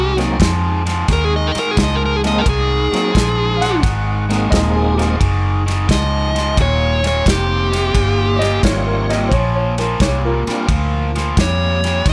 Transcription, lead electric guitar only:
Already playing: F#4
1.13 A#4
1.25 G#4
1.36 D#5
1.48 A#4
1.59 A#4
1.71 G#4
1.84 D#5
1.95 A#4
2.05 A#4
2.16 G#4
2.27 D#5
2.38 A#4
2.49 G#4
5.92 D#5
6.62 C#5
7.07 C#5
7.29 G4
11.41 C#5
12.09 D#5

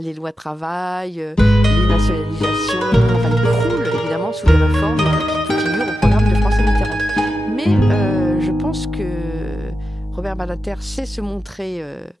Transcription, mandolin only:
1.39 B4
1.64 D#5
2.43 D#5
2.68 C#5
2.81 B4
2.94 A#4
3.01 A#4
3.09 A#4
3.14 A#4
3.23 A#4
3.31 A#4
3.37 A#4
3.45 A#4
3.53 A#4
3.60 A#4
3.70 A#4
3.77 A#4
3.85 A#4
3.91 A#4
3.98 A#4
4.06 A#4
4.48 A#4
4.74 C#5
4.99 D#5
5.06 D#5
5.13 D#5
5.20 D#5
5.28 D#5
5.35 D#5
5.50 G5
5.58 G5
5.66 G5
5.74 G5
5.81 G5
5.88 G5
6.02 G#5
6.11 G#5
6.19 G#5
6.26 G#5
6.35 G#5
6.42 G#5
6.52 G#5
6.59 G#5
6.67 G#5
6.75 G#5
6.85 G#5
6.92 G#5
7.00 G#5
7.09 G#5
7.18 G#5
7.27 G#5

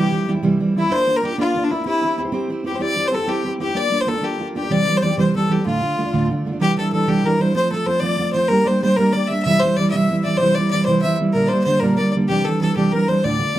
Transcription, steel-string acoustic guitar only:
Already playing: C3 E3 G3 C4 E4
0.12 E3 G3 C4 E4
0.27 E3 G3 C4 E4
0.34 G3 C4 E4
0.42 C3 E3 G3 C4 E4
0.60 E3 G3 C4 E4
0.75 E3 G3 C4 E4
0.82 G3 C4 E4
0.89 A#3 D4 F4 A#4
1.07 A#3 D4 F4 A#4
1.23 A#3 D4 F4 A#4
1.30 D4 F4 A#4
1.38 A#3 D4 F4 A#4
1.56 A#3 D4 F4 A#4
1.71 A#3 D4 F4 A#4
1.78 D4 F4 A#4
1.85 C4 E4 G4 C5
2.03 C4 E4 G4 C5
2.18 C4 E4 G4 C5
2.25 E4 G4 C5
2.32 C4 E4 G4 C5
2.50 C4 E4 G4 C5
2.64 C4 E4 G4 C5
2.71 E4 G4 C5
2.79 C4 E4 G4 C5
2.96 C4 E4 C5
3.12 C4 E4 G4 C5
3.19 E4 G4 C5
3.27 C4 E4 G4 C5
3.44 C4 E4 G4 C5
3.60 C4 E4 G4 C5
3.67 E4 G4 C5
3.75 A#3 D4 F4 A#4
3.91 A#3 D4 F4 A#4
4.06 A#3 D4 F4 A#4
4.14 D4 F4 A#4
4.21 A#3 D4 F4 A#4
4.39 A#3 D4 F4 A#4
4.55 A#3 D4 F4 A#4
4.62 D4 F4 A#4
4.70 C3 E3 G3 C4 G4
4.86 E3 G3 C4 G4
5.03 E3 G3 C4 G4
5.09 G3 C4 G4
5.17 C3 E3 G3 C4 G4
5.35 E3 G3 C4 G4
5.49 E3 G3 C4 G4
5.57 G3 C4 G4
5.65 D2 A2 D3 A3 D4 F4
5.82 D3 D4 F4
5.97 D3 A3 D4 F4
6.05 D3 A3 D4 F4
6.13 D2 A2 D3 A3 D4 F4
6.30 D3 A3 D4 F4
6.45 D3 A3 D4 F4
6.52 D3 A3 D4 F4
6.59 C3 E3 G3 D4 E4
6.77 E3 G3 D4 E4
6.92 E3 G3 D4 E4
7.07 C3 E3 G3 D4 E4
7.24 E3 G3 D4 E4
7.39 E3 G3 D4 E4
7.54 F3 A3 C4 F4
7.72 F3 A3 C4 F4
7.86 F3 A3 C4 F4
8.01 F3 A3 C4 F4
8.19 F3 A3 C4 F4
8.34 F3 A3 C4 F4
8.50 G3 A#3 D4 G4
8.65 G3 A#3 D4 G4
8.83 G3 A#3 D4 G4
8.98 G3 A#3 D4 G4
9.14 G3 A#3 D4 G4
9.30 G3 A#3 D4 G4
9.46 C3 E3 G3 C4 E4
9.62 E3 C4 E4
9.77 E3 G3 C4 E4
9.93 C3 E3 G3 C4 E4
10.09 E3 G3 C4 E4
10.25 E3 G3 C4 E4
10.40 C3 E3 G3 C4 E4
10.57 E3 G3 C4 E4
10.73 E3 G3 C4 E4
10.87 C3 E3 G3 C4 E4
11.04 E3 G3 C4 E4
11.20 E3 G3 C4 E4
11.34 A#2 D3 G3 A#3 D4
11.50 D3 G3 A#3 D4
11.66 D3 G3 A#3 D4
11.82 A#2 D3 G3 A#3 D4
11.98 D3 G3 A#3 D4
12.15 D3 G3 A#3 D4
12.29 C3 E3 G3 C4 D4
12.45 E3 G3 C4 D4
12.60 E3 G3 C4 D4
12.76 C3 E3 G3 C4 D4
12.93 E3 G3 C4 D4
13.08 E3 G3 C4 D4
13.24 D2 A2 D3 A3 D4 F4
13.39 D3 A3 D4 F4
13.54 D3

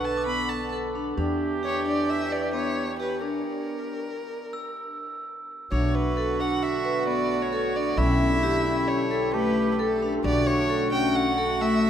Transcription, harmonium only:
Already playing: D3 B3 A4
1.17 E3 D4 G4
5.72 D3 A3 B3 F#4
7.99 G4
10.24 D3 A3 F#4

